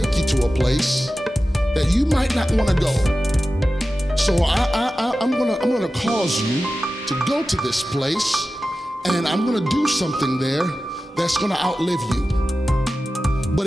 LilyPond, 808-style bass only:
\new Staff \with { instrumentName = "808-style bass" } { \clef bass \time 4/4 \key c \minor \tempo 4 = 159 c,8. c,8. c4~ c16 r8. c,8 | c,8. c,8. ees,4 c,8 c8. c,16 | g,,8. g,,8 g,16 g,,2 d,8 | r1 |
r1 | r1 | r1 | r1 |
c,8 c,4 c4 r8 c8 d,8 | }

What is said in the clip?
take you to a place that you might not want to go. So I, I, I'm going to I'm to cause you to go to this place, and I'm going to do something there that's going to outlive you. But